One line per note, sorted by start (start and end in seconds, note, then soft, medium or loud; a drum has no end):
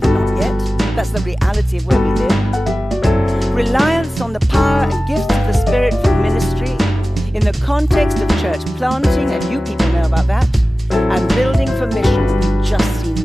0.02 0.79 G1 loud
0.02 1.22 G3 medium
0.02 1.23 B3 medium
0.02 1.23 F#4 medium
0.02 1.24 A4 medium
0.02 kick loud
0.02 closed hi-hat medium
0.02 shaker medium
0.27 shaker soft
0.40 closed hi-hat medium
0.40 low conga medium
0.40 shaker soft
0.66 closed hi-hat soft
0.66 shaker soft
0.79 1.50 A1 medium
0.79 snare loud
0.79 closed hi-hat loud
0.79 shaker medium
1.03 closed hi-hat soft
1.03 shaker soft
1.16 closed hi-hat medium
1.16 low conga medium
1.16 shaker soft
1.41 kick medium
1.41 closed hi-hat medium
1.41 shaker soft
1.54 1.90 B1 medium
1.54 closed hi-hat medium
1.54 shaker medium
1.78 closed hi-hat soft
1.78 shaker soft
1.90 2.27 G1 medium
1.90 2.83 G3 medium
1.90 2.83 B3 medium
1.90 2.29 F#4 medium
1.90 2.30 A4 medium
1.90 kick medium
1.90 closed hi-hat medium
1.90 shaker soft
2.16 closed hi-hat medium
2.16 high conga medium
2.16 shaker soft
2.29 3.00 G1 medium
2.29 snare loud
2.29 closed hi-hat medium
2.29 shaker medium
2.53 2.66 A4 medium
2.53 2.66 F#5 medium
2.53 closed hi-hat soft
2.53 shaker soft
2.66 2.90 G4 medium
2.66 2.90 E5 medium
2.66 closed hi-hat medium
2.66 low conga medium
2.66 shaker soft
2.91 3.27 F#4 medium
2.91 3.27 D5 medium
2.91 closed hi-hat soft
2.91 high conga medium
2.91 shaker soft
3.02 3.76 F#1 loud
3.02 4.23 F#3 medium
3.02 4.23 C4 medium
3.02 4.24 E4 medium
3.02 4.24 A4 loud
3.02 kick loud
3.02 closed hi-hat medium
3.02 shaker medium
3.28 closed hi-hat soft
3.28 shaker soft
3.42 closed hi-hat medium
3.42 shaker soft
3.66 closed hi-hat medium
3.66 shaker soft
3.79 4.51 E1 medium
3.79 snare loud
3.79 closed hi-hat medium
3.79 shaker medium
4.04 closed hi-hat soft
4.04 shaker soft
4.17 closed hi-hat medium
4.17 low conga medium
4.17 shaker soft
4.41 kick medium
4.41 closed hi-hat medium
4.41 shaker soft
4.53 5.26 F1 medium
4.53 4.86 G3 medium
4.53 4.86 D4 medium
4.53 4.87 D#4 medium
4.53 4.87 A4 medium
4.53 kick medium
4.53 closed hi-hat medium
4.53 shaker medium
4.79 shaker soft
4.91 5.27 A5 medium
4.91 closed hi-hat medium
4.91 shaker soft
5.16 5.29 G4 medium
5.16 5.28 D#5 medium
5.16 closed hi-hat medium
5.16 high conga medium
5.16 shaker soft
5.29 6.01 G1 medium
5.29 5.53 B4 medium
5.29 5.52 F5 medium
5.29 5.52 G5 medium
5.29 snare loud
5.29 closed hi-hat medium
5.29 shaker medium
5.53 5.67 A4 medium
5.53 5.66 F5 medium
5.53 kick medium
5.53 closed hi-hat soft
5.53 shaker soft
5.66 5.90 G4 medium
5.66 5.91 D5 medium
5.66 5.90 D#5 medium
5.66 closed hi-hat medium
5.66 low conga medium
5.66 shaker soft
5.91 6.27 F4 medium
5.91 6.27 D5 medium
5.91 closed hi-hat soft
5.91 high conga medium
5.91 shaker soft
6.04 6.76 E1 loud
6.04 7.24 D4 medium
6.04 7.24 E4 medium
6.04 7.23 F#4 medium
6.04 7.25 G4 medium
6.04 kick loud
6.04 closed hi-hat medium
6.04 shaker medium
6.29 shaker soft
6.42 closed hi-hat medium
6.42 low conga medium
6.42 shaker soft
6.66 closed hi-hat medium
6.66 shaker soft
6.79 7.51 F#1 medium
6.79 snare loud
6.79 closed hi-hat medium
6.79 shaker medium
7.04 closed hi-hat soft
7.04 shaker soft
7.17 closed hi-hat medium
7.17 low conga medium
7.17 shaker soft
7.41 kick medium
7.41 closed hi-hat medium
7.41 shaker soft
7.54 7.90 B1 medium
7.54 closed hi-hat medium
7.54 shaker medium
7.79 closed hi-hat soft
7.79 shaker soft
7.91 8.27 G1 medium
7.91 8.84 D4 medium
7.91 8.84 E4 medium
7.91 8.83 F#4 medium
7.91 8.85 G4 medium
7.91 kick medium
7.91 closed hi-hat medium
7.91 shaker soft
8.16 closed hi-hat medium
8.16 high conga medium
8.16 shaker soft
8.29 9.01 D#2 medium
8.29 snare loud
8.29 closed hi-hat medium
8.29 shaker medium
8.53 closed hi-hat soft
8.53 shaker soft
8.66 closed hi-hat medium
8.66 low conga medium
8.66 shaker soft
8.91 closed hi-hat medium
8.91 high conga medium
8.91 shaker soft
9.03 9.76 D2 loud
9.03 10.23 F#3 medium
9.03 10.23 C4 medium
9.03 10.24 E4 medium
9.03 10.24 B4 medium
9.03 kick loud
9.03 closed hi-hat medium
9.03 shaker medium
9.27 snare soft
9.27 shaker soft
9.41 closed hi-hat medium
9.41 low conga medium
9.41 shaker soft
9.66 closed hi-hat medium
9.66 shaker soft
9.79 10.51 B1 loud
9.79 snare loud
9.79 closed hi-hat medium
9.79 shaker medium
10.03 closed hi-hat soft
10.03 shaker soft
10.16 closed hi-hat medium
10.16 low conga medium
10.16 shaker soft
10.41 kick medium
10.41 closed hi-hat medium
10.41 shaker soft
10.54 11.26 A1 medium
10.54 kick medium
10.54 closed hi-hat medium
10.54 shaker medium
10.79 closed hi-hat soft
10.79 shaker soft
10.90 11.83 F#3 medium
10.90 11.29 C4 medium
10.90 11.29 E4 medium
10.90 11.30 A4 medium
10.90 closed hi-hat medium
10.90 shaker soft
11.16 closed hi-hat medium
11.16 high conga medium
11.16 shaker soft
11.29 12.00 G#1 loud
11.29 snare loud
11.29 closed hi-hat medium
11.29 shaker medium
11.53 11.66 E5 medium
11.53 kick medium
11.53 closed hi-hat soft
11.53 shaker soft
11.66 11.90 E4 medium
11.66 11.90 C5 medium
11.66 closed hi-hat medium
11.66 low conga medium
11.66 shaker soft
11.91 12.27 C4 medium
11.91 12.27 A4 medium
11.91 closed hi-hat soft
11.91 high conga medium
11.91 shaker soft
12.03 12.76 G1 loud
12.03 13.23 G3 medium
12.03 13.23 D4 medium
12.03 13.24 F#4 medium
12.03 13.24 B4 medium
12.03 kick loud
12.03 closed hi-hat medium
12.03 shaker medium
12.28 shaker soft
12.41 closed hi-hat medium
12.41 low conga medium
12.41 shaker soft
12.66 closed hi-hat medium
12.66 shaker soft
12.79 13.24 A1 medium
12.79 snare loud
12.79 closed hi-hat medium
12.79 shaker medium
13.04 closed hi-hat soft
13.04 shaker soft
13.16 closed hi-hat medium
13.16 low conga medium
13.16 shaker soft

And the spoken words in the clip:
the not yet. That's the reality of where we live. Reliance on the power and gifts of the Spirit for ministry in the context of church planting, and you people know about that, and building for mission. We've just seen